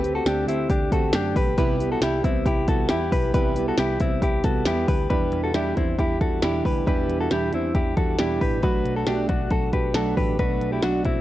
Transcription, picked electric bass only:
Already playing: D2
0.26 D2
0.47 D2
0.70 D2
0.92 D2
1.13 F#2
1.36 B1
1.58 C2
2.02 C2
2.24 C2
2.45 C2
2.68 C2
2.90 E2
3.12 B1
3.34 C2
3.78 C2
4.00 C2
4.22 C2
4.44 C2
4.65 E2
4.88 D2
5.11 E2
5.32 E2
5.54 E2
5.77 E2
5.99 E2
6.21 E2
6.42 E2
6.65 D2
6.87 E2
7.09 E2
7.31 E2
7.53 E2
7.75 E2
7.97 E2
8.20 E2
8.41 A1
8.63 B1
8.85 B1
9.07 B1
9.29 B1
9.51 B1
9.73 B1
9.94 B1
10.17 A1
10.39 B1
10.61 B1
10.83 B1
11.05 B1

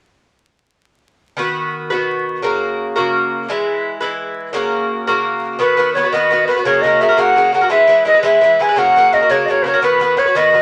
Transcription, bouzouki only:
1.37 D#3 B3 F#4 B4
1.90 D#3 B3 F#4 B4
2.42 C#3 A#3 F#4 A#4
2.96 C#3 A#3 F#4 A#4
3.48 E3 G#3 E4 B4
4.00 E3 G#3 E4 B4
4.53 C#3 A#3 F#4 A#4
5.07 C#3 A#3 F#4 A#4
5.59 D#3 B3 F#4 B4
5.77 D#3 B3 F#4 B4
5.95 D#3 B3 F#4 B4
6.03 B3 F#4 B4
6.13 D#3 B3 F#4 B4
6.31 D#3 B3 F#4 B4
6.48 D#3 B3 F#4 B4
6.57 B3 F#4 B4
6.65 C#3 A#3 F#4 A#4
6.83 C#3 A#3 F#4 A#4
7.01 C#3 A#3 F#4 A#4
7.08 A#3 F#4 A#4
7.17 C#3 A#3 F#4 A#4
7.36 C#3 A#3 F#4 A#4
7.52 C#3 A#3 F#4 A#4
7.61 A#3 F#4 A#4
7.69 E3 G#3 E4 B4
7.87 E3 G#3 E4 B4
8.05 E3 G#3 E4 B4
8.14 G#3 E4 B4
8.23 E3 G#3 E4 B4
8.41 E3 G#3 E4 B4
8.59 E3 G#3 E4 B4
8.69 G#3 E4 B4
8.76 C#3 A#3 F#4 A#4
8.96 C#3 A#3 F#4 A#4
9.12 C#3 A#3 F#4 A#4
9.21 A#3 F#4 A#4
9.29 C#3 A#3 F#4 A#4
9.48 C#3 A#3 F#4 A#4
9.64 C#3 A#3 F#4 A#4
9.74 A#3 F#4 A#4
9.82 D#3 B3 F#4 B4
10.00 D#3 B3 F#4 B4
10.17 D#3 B3 F#4 B4
10.26 B3 F#4 B4
10.35 D#3 B3 F#4 B4
10.52 D#3 B3 F#4 B4

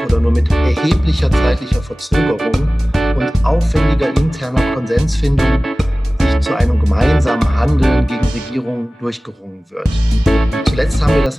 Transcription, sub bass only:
0.10 D2
0.51 D2
0.92 C#2
1.18 D2
1.32 B1
2.55 A1
2.95 G#1
3.35 A1
3.76 A1
4.98 G#1
5.39 A1
5.80 F#1
6.21 C#2
6.61 D2
7.02 D2
7.43 C#2
7.69 D2
7.83 B1
9.87 A1
10.27 A1
10.68 G#1
10.94 A1
11.08 F#1

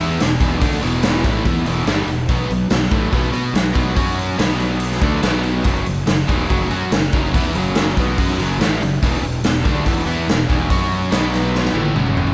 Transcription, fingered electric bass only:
0.00 E2
0.21 E1
0.41 E1
0.62 D2
0.83 E1
1.25 A1
1.46 E2
1.65 E1
1.86 G1
2.07 E1
2.30 B1
2.50 B1
2.70 B1
2.92 A1
3.13 B1
3.32 B2
3.53 B1
3.76 B1
3.97 F#2
4.39 B1
5.02 D2
5.23 B1
5.66 F#1
5.87 F#1
6.09 F#1
6.29 E1
6.51 F#1
6.72 F#2
6.91 F#1
7.13 F#1
7.34 E2
7.55 F#1
7.98 B1
8.18 F#2
8.38 F#1
8.58 A1
8.81 F#1
9.03 E1
9.21 E1
9.43 E1
9.65 D2
9.87 E1
10.07 E2
10.28 E1
10.50 E1
10.71 F#2
11.11 B1
11.74 A1
11.95 F#1

